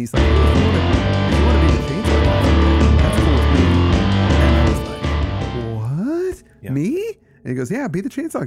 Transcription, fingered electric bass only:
0.17 0.52 D1 medium
0.53 0.89 F1 loud
0.93 1.28 G1 loud
1.30 1.65 D1 medium
2.04 2.22 D1 loud
2.24 2.41 G1 medium
2.42 2.77 D1 loud
2.80 2.97 D1 medium
2.99 3.16 G#1 loud
3.18 3.52 D1 loud
3.56 3.90 F1 loud
3.92 4.27 G1 loud
4.29 4.64 D1 loud
5.04 5.21 D1 medium
5.23 5.40 G1 medium
5.40 5.75 C2 loud
5.78 6.13 D1 loud

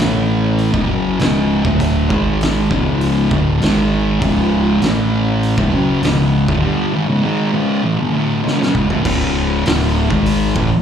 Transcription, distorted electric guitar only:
0.00 0.72 A2 medium
0.00 0.73 E3 medium
0.00 0.73 A3 loud
0.73 0.87 C#2 medium
0.73 0.88 G#2 medium
0.88 1.18 F#2 medium
0.88 1.18 C#3 medium
0.88 1.18 F#3 medium
1.19 1.63 C#2 medium
1.19 1.64 G#2 medium
1.19 1.64 C#3 loud
1.64 2.09 D2 medium
1.64 2.09 A2 medium
1.64 2.09 D3 loud
2.09 2.69 G#2 medium
2.09 2.69 D#3 medium
2.09 2.70 G#3 medium
2.70 3.30 C#2 medium
2.70 3.30 G#2 medium
2.70 3.31 C#3 loud
3.30 3.60 D2 loud
3.30 3.60 A2 medium
3.30 3.60 D3 loud
3.60 4.20 G#2 medium
3.60 4.21 D#3 medium
3.60 4.21 G#3 medium
4.21 4.81 C#2 medium
4.21 4.81 G#2 loud
4.21 4.81 C#3 loud
4.81 5.56 A2 medium
4.81 5.57 E3 medium
4.81 5.57 A3 medium
5.57 5.72 C#2 medium
5.57 5.72 G#2 loud
5.72 6.02 F#2 loud
5.72 6.02 C#3 medium
5.72 6.02 F#3 medium
6.02 6.47 C#2 medium
6.02 6.48 G#2 medium
6.02 6.48 C#3 loud
6.48 6.62 D2 medium
6.48 6.63 A2 medium
6.62 6.92 G2 medium
6.62 6.93 D3 medium
6.62 6.93 G3 loud
6.93 7.07 G#2 medium
6.93 7.08 D#3 medium
7.08 7.22 C#2 medium
7.08 7.21 G#2 medium
7.23 7.53 G#2 medium
7.23 7.53 D#3 medium
7.23 7.53 G#3 medium
7.53 7.82 C#2 medium
7.53 7.83 G#2 medium
7.53 7.84 C#3 medium
7.83 7.98 A2 medium
7.83 7.98 E3 medium
7.98 8.13 G2 medium
7.98 8.13 D3 medium
8.13 8.43 D2 medium
8.13 8.43 A2 loud
8.13 8.44 D3 medium
8.44 8.58 C#2 medium
8.44 8.59 G#2 medium
8.59 8.73 F#2 medium
8.59 8.74 C#3 loud
8.74 8.88 C#2 medium
8.74 8.89 G#2 medium
8.89 9.03 D2 medium
8.89 9.04 A2 medium
9.04 9.64 C#2 loud
9.04 9.64 G#2 loud
9.04 9.64 C#3 loud
9.64 10.09 D2 medium
9.64 10.09 A2 medium
9.64 10.09 D3 medium
10.09 10.54 G#2 medium
10.09 10.54 D#3 medium
10.09 10.55 G#3 loud
10.54 10.69 A2 medium
10.54 10.69 E3 loud

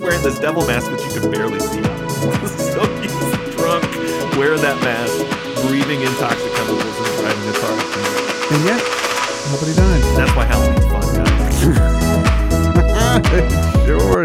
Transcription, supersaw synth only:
0.00 0.51 C#5 loud
0.60 1.25 B4 loud
1.35 1.80 A4 medium
1.85 2.49 B4 loud
2.59 2.82 C#5 medium
2.84 3.48 B4 loud
3.58 3.81 C#5 medium
3.83 4.48 B4 loud
4.57 4.80 C#5 medium
4.82 5.47 B4 loud
5.56 5.79 C#5 loud
5.81 6.29 B4 loud
6.31 6.78 B4 loud
6.80 7.28 B4 loud
7.30 7.78 B4 loud
7.79 8.02 B4 loud
8.04 8.27 B4 loud
8.29 8.52 B4 loud
8.54 8.77 B4 loud
8.78 9.01 B4 loud
9.03 9.26 B4 loud
9.78 10.43 B4 loud
10.52 11.17 C#5 loud
11.76 12.41 E5 loud
12.51 13.15 E5 loud
13.25 13.70 E5 loud
13.75 14.15 C#5 loud

